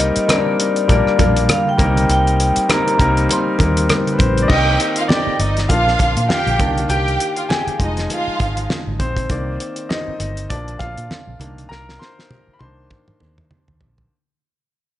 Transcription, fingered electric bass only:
Already playing: C2
0.16 muted fingered electric bass stroke
0.89 A#1
1.19 A#1
1.79 C2
2.09 C2
2.57 muted fingered electric bass stroke
3.00 C2
3.60 D#2
4.20 A#1
4.50 C2
5.27 muted fingered electric bass stroke
5.39 G1
5.70 A#1
6.00 A#1
6.17 A#2
6.46 A#1
6.60 C2
6.89 C2
7.67 muted fingered electric bass stroke
7.79 F1
8.27 muted fingered electric bass stroke
8.40 G#1
8.87 G#1
9.00 A#1
9.30 C2
10.08 muted fingered electric bass stroke
10.20 G1
10.50 A#1
10.80 A#1
10.97 A#2
11.27 A#1
11.39 C2
11.70 C2
12.48 muted fingered electric bass stroke
12.61 C2
13.08 muted fingered electric bass stroke
13.21 D#2
13.69 D#2
13.81 A#1

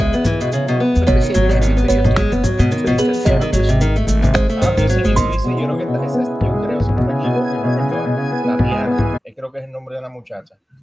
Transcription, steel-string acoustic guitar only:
0.00 G#3
0.14 B3
0.26 E3
0.41 B2
0.53 C#3
0.68 B2
0.80 B3
1.07 B2
1.22 D#3
1.34 F#3
1.50 B2
1.61 D#3
1.77 B3
1.88 B3
2.04 B2
2.17 G#3
2.32 B3
2.44 F#3
2.59 B2
2.72 D#3
2.87 B2
2.98 B3
3.26 C3
3.41 D#3
3.53 F#3
3.69 C3
3.81 D#3
3.96 A3
4.08 A3
4.22 C3
4.34 G#3
4.49 A3
4.63 D#3
4.78 D#3
4.89 F#3
5.05 G#3
5.16 D#3
5.44 B2
5.60 C#3
5.72 E3
5.88 B2
5.99 C#3
6.14 B3
6.26 B3
6.42 B2
6.54 G#3
6.68 B3
6.81 E3
6.96 B2
7.09 C#3
7.24 B2
7.36 B3
7.63 B2
7.79 C#3
7.91 E3
8.06 B2
8.17 C#3
8.32 B3
8.44 B3
8.59 B2
8.71 G#3
8.86 B3
8.98 E3
9.13 B2

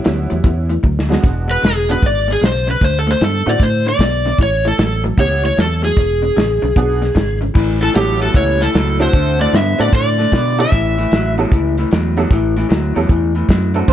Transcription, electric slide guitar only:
1.51 B4
1.66 G#4
1.91 B4
2.06 D5
2.33 G#4
2.45 C5
2.71 B4
2.85 C5
2.99 A4
3.11 C5
3.24 A4
3.49 D5
3.63 C5
3.89 D5
4.43 C#5
4.68 A4
5.20 C#5
5.46 C#5
5.60 A4
5.85 G#4
7.83 A4
7.96 G4
8.23 A4
8.36 C#5
8.62 A4
9.02 C5
9.41 D5
9.56 E5
9.80 D5
9.95 D5
10.61 E5

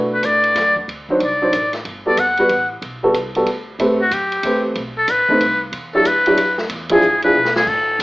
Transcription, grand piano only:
Already playing: A3 D4 F#4 B4
1.10 F#3 D4 D#4 C5
1.42 F#3 D4 D#4 C5
2.06 G3 B3 F#4 A4
2.39 G3 B3 F#4 B4
3.03 G3 B3 F#4 A4
3.36 G3 B3 F#4 A4
3.80 A3 C4 G4 B4
4.45 A3 C4 G4 B4
5.30 A3 C4 D#4 B4
5.94 F#3 D4 E4 G4
6.27 F#3 D4 E4 G4
6.91 F3 D4 E4 G#4
7.24 F3 D4 E4 G#4

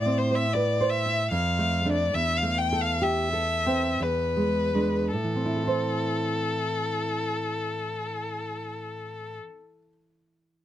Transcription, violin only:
0.00 D5
0.18 C5
0.35 E5
0.53 D5
0.90 E5
1.31 F5
1.92 D5
2.14 E5
2.37 F5
2.58 G5
2.81 F5
3.03 E5
4.03 B4
5.13 A4

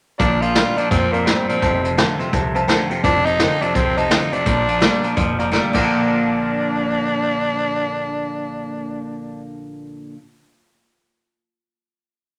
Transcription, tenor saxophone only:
0.19 D4
0.42 F4
0.77 D4
0.90 C4
1.13 A#3
1.27 C4
1.49 C4
3.03 D4
3.26 D#4
3.62 D4
3.75 C4
3.97 D#4
4.33 D4
5.74 D4

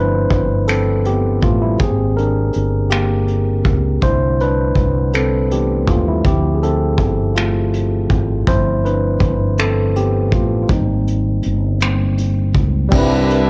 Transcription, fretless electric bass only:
Already playing: G1
0.32 G1
1.43 A1
1.81 G#1
2.56 G1
3.66 C#2
4.03 C2
4.77 C2
5.89 D#2
6.26 D2
6.99 G1
8.11 G#1
8.48 G1
9.21 G1
10.33 A1
10.70 G#1
11.46 G1
12.56 C#2
12.93 C2

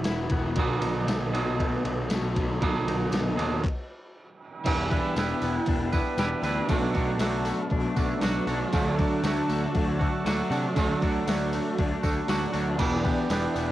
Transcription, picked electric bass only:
0.06 E1
0.30 E1
0.57 B1
0.82 B1
1.07 B1
1.33 B1
1.59 B2
1.85 B1
2.11 B1
2.37 B1
2.62 B1
2.86 B1
3.11 B1
3.37 D#2
4.66 E1
5.16 E1
5.42 E1
5.68 E1
6.18 E1
6.43 D2
6.70 B1
6.95 B1
7.18 B1
7.72 B1
7.97 B1
8.22 B1
8.47 B1
8.74 D2
9.23 D2
9.49 D2
9.76 D2
10.25 D2
10.50 C3
10.76 D2
11.03 D2
11.27 D2
11.79 D2
12.03 D2
12.29 D2
12.54 D2
12.79 E1
13.30 E1
13.55 E1

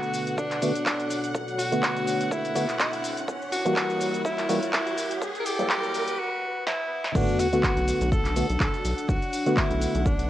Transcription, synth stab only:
Already playing: D3 A3 B3 F#4
0.62 D3 A3 B3 F#4
1.72 D3 A3 B3 F#4
2.55 D3 A3 B3 F#4
3.65 E3 G3 A#3 F#4
4.49 E3 G3 A#3 F#4
5.59 E3 F#3 G3 A#3
7.15 D3 A3 B3 F#4
7.53 D3 A3 B3 F#4
8.36 D3 A3 B3 F#4
9.46 D3 A3 B3 F#4

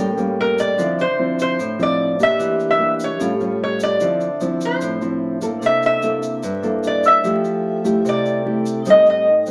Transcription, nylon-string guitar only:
Already playing: A2
0.17 G3 A#3 C#4
0.78 D3 F3 C4 E4
1.18 F3 C4 E4
1.59 A2
1.78 F3 C4 E4
2.19 A#3 D4 G4
2.39 E3
2.79 A#3 D4 G4
3.20 A2 G3 C#4 F4
3.40 G3 C#4 F4
4.01 D3 F3 C4 E4
4.41 F3 C4 E4
4.82 A2
5.01 F3 C4 E4
5.42 A#3 E4 A4
5.62 C3
6.03 A#3 E4 A4
6.43 G2
6.63 A#3 E4 A4
7.23 F3 A3 E4 G4
7.84 A3 E4 G4
8.05 C3
8.46 A3 E4 G4
8.86 A2 G3 C4 D#4
9.47 F#3

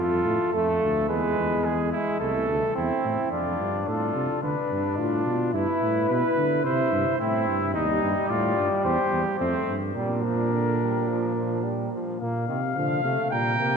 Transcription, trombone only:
Already playing: F4
0.54 A3
1.10 G#3
1.93 G#3
2.20 A3
2.75 C4
3.32 D4
4.43 D4
4.99 F4
5.53 E4
6.65 E4
7.19 C4
7.74 G3
9.40 A3
9.97 G3
10.24 F3
10.53 D3
10.81 G3
11.08 F3
11.36 F3
11.64 G3
11.93 F3
12.21 A#3
12.49 D#3
12.77 F3
13.04 A3
13.33 G3
13.59 A#3

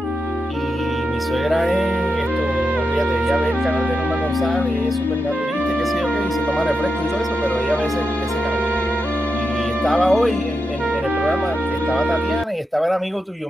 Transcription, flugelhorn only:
0.04 G4
0.53 A#4
0.78 A#4
1.52 A#4
2.27 C5
2.78 A#4
3.53 G4
5.28 C5
5.53 D5
6.04 A#4
6.29 A#4
7.04 A#4
7.79 G#4
8.30 A#4
9.04 D5
10.80 A#4
11.03 G4
11.54 A#4
11.79 A#4

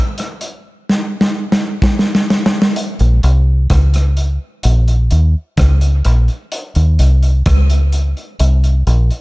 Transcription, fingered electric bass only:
3.01 A#1
3.24 C2
3.71 C#2
4.65 A#1
5.12 D#2
5.58 C#2
6.06 A#1
6.76 D#2
6.99 C2
7.46 C#2
8.40 C2
8.87 A#1

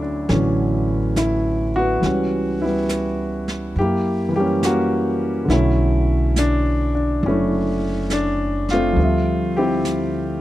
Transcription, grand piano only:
Already playing: D2 F#3 A3 C#4 D4 E4 C#5
0.02 D4
0.29 D3 E3 F#3 A3 B3 C#4
1.17 E4
1.76 B3 F#4
2.01 E3 G3 B3
2.05 C#4
2.62 G3 B3 E4
3.79 A#3 E4 G4
4.29 E3 G3
4.36 A#3 G4
4.40 C#4
4.65 A#3 C#4 F#4
5.45 D3 F#3
5.50 A3 C#4 E4
6.38 D4
6.95 D4
7.26 A3 C#4 E4
8.13 D4
8.71 A3 C4 F4
8.93 F3 G3
9.00 C4 E5
9.57 C4 E4 G4

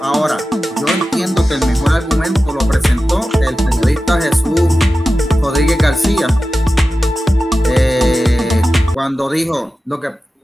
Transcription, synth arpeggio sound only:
0.39 A4
0.63 A4
0.77 A3
0.88 A3
1.01 E4
1.13 A4
1.37 A3
1.50 A4
1.62 A4
2.11 A4
2.35 G3
2.60 A3
2.73 A4
2.85 A4
3.34 A4
3.58 G3
3.83 A3
3.96 A4
4.08 A4
4.57 A4
4.81 G3
5.06 A3
5.19 A4
5.31 A4
5.80 A4
6.04 G3
6.29 A3
6.42 A4
6.53 A4
7.03 A4
7.27 G3
7.52 A3
7.65 A4
7.76 A4
8.26 A4
8.50 A3
8.63 B3
8.75 A3

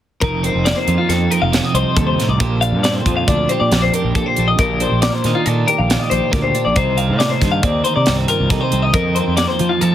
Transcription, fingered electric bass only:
0.22 F1
0.55 F1
0.87 F2
1.09 F2
1.42 F1
1.74 C2
1.97 D#2
2.28 C2
2.40 A#1
2.72 G2
3.06 F2
3.28 D2
3.61 A#2
3.71 A#1
4.04 A#1
4.38 A#1
4.58 A#1
4.91 A#1
5.24 A#2
5.46 A#2
5.79 A#1
6.11 A#1
6.33 D2
6.66 A#1
6.76 C2
7.09 A2
7.42 G2
7.63 D#2
7.96 C3
8.08 C2
8.40 C2
8.73 C2
8.94 F2
9.27 F2
9.60 F3
9.82 F3

